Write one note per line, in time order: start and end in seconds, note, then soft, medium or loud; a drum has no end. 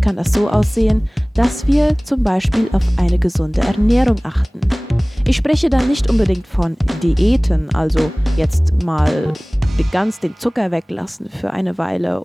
0.08 closed hi-hat medium
0.26 0.34 A#1 loud
0.26 kick loud
0.26 closed hi-hat medium
0.34 snare loud
0.34 clap medium
0.34 closed hi-hat medium
0.54 0.61 A#2 medium
0.54 kick medium
0.63 kick loud
0.63 open hi-hat medium
0.81 0.88 G1 loud
0.81 closed hi-hat medium
0.90 1.05 G#1 loud
0.90 kick loud
0.90 closed hi-hat medium
1.17 kick medium
1.17 closed hi-hat medium
1.35 1.43 A#1 medium
1.35 closed hi-hat medium
1.44 1.52 G#1 medium
1.44 snare loud
1.44 clap medium
1.44 closed hi-hat medium
1.63 1.86 G#1 medium
1.72 open hi-hat medium
1.90 kick medium
1.90 closed hi-hat medium
1.99 closed hi-hat medium
2.17 2.25 G1 medium
2.27 closed hi-hat medium
2.44 2.52 G#1 medium
2.44 kick loud
2.44 closed hi-hat medium
2.53 snare loud
2.53 clap medium
2.53 closed hi-hat medium
2.72 2.80 G#1 medium
2.81 2.96 A#1 medium
2.81 open hi-hat medium
2.99 3.07 A1 medium
2.99 closed hi-hat soft
3.08 3.23 A#1 loud
3.08 closed hi-hat medium
3.35 kick medium
3.35 closed hi-hat medium
3.54 3.61 G#1 medium
3.54 closed hi-hat medium
3.62 3.70 G#1 soft
3.62 snare loud
3.62 clap medium
3.62 closed hi-hat medium
3.80 4.04 G#1 medium
3.90 open hi-hat medium
4.08 kick medium
4.08 closed hi-hat medium
4.17 closed hi-hat medium
4.35 4.43 C2 medium
4.45 closed hi-hat medium
4.63 4.71 A#1 medium
4.63 kick loud
4.63 closed hi-hat soft
4.71 snare loud
4.71 clap medium
4.71 closed hi-hat medium
4.90 4.98 A#2 loud
4.90 kick medium
4.99 kick loud
4.99 open hi-hat medium
5.17 5.25 G1 loud
5.17 closed hi-hat medium
5.26 5.42 G#1 loud
5.26 kick loud
5.26 closed hi-hat medium
5.53 kick medium
5.53 closed hi-hat medium
5.72 5.79 A#1 medium
5.72 closed hi-hat medium
5.80 5.88 G#1 medium
5.80 snare loud
5.80 clap loud
5.80 closed hi-hat medium
5.99 6.22 G#1 medium
6.08 open hi-hat medium
6.25 kick medium
6.25 closed hi-hat medium
6.35 closed hi-hat medium
6.53 6.61 G1 medium
6.62 closed hi-hat medium
6.80 6.88 G#1 medium
6.80 kick loud
6.80 closed hi-hat soft
6.89 snare loud
6.89 clap medium
6.89 closed hi-hat medium
7.08 7.16 G#1 medium
7.17 7.32 A#1 medium
7.17 open hi-hat medium
7.35 7.43 A1 medium
7.35 closed hi-hat soft
7.44 7.60 A#1 loud
7.44 closed hi-hat medium
7.71 kick medium
7.71 closed hi-hat medium
7.90 7.98 G#1 loud
7.90 closed hi-hat medium
7.98 8.06 G#1 medium
7.98 snare loud
7.98 clap medium
7.98 closed hi-hat medium
8.17 8.40 G#1 medium
8.26 snare medium
8.26 open hi-hat medium
8.44 kick medium
8.44 closed hi-hat medium
8.53 8.69 D#2 loud
8.53 closed hi-hat medium
8.71 8.79 C#2 medium
8.81 closed hi-hat medium
8.98 9.07 D#2 medium
8.98 closed hi-hat medium
9.07 snare loud
9.07 clap medium
9.07 closed hi-hat medium
9.26 9.34 D#3 loud
9.35 open hi-hat medium
9.53 9.61 G1 medium
9.53 closed hi-hat soft
9.62 9.88 G#1 loud
9.62 kick loud
9.62 floor tom loud
9.62 crash medium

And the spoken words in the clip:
kann das so aussehen, dass wir zum Beispiel auf eine gesunde Ernährung achten. Ich spreche da nicht unbedingt von Diäten, also jetzt mal ganz den Zucker weglassen für eine Weile